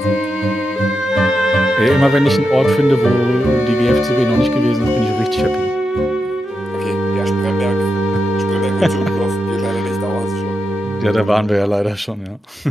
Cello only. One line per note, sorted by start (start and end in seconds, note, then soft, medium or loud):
0.03 0.11 G2 soft
0.42 0.50 G2 soft
0.79 0.87 G2 soft
1.16 1.24 F#2 soft
1.53 1.61 F#2 soft
1.90 1.98 F#2 soft
2.27 2.35 G2 medium
2.65 2.73 G2 soft
3.04 3.12 G2 soft
3.45 3.53 D2 medium
3.88 3.96 D2 medium
4.35 4.43 D2 soft
4.84 4.92 D2 soft
5.37 5.45 D2 soft
5.96 6.04 D2 soft
6.54 11.16 G2 soft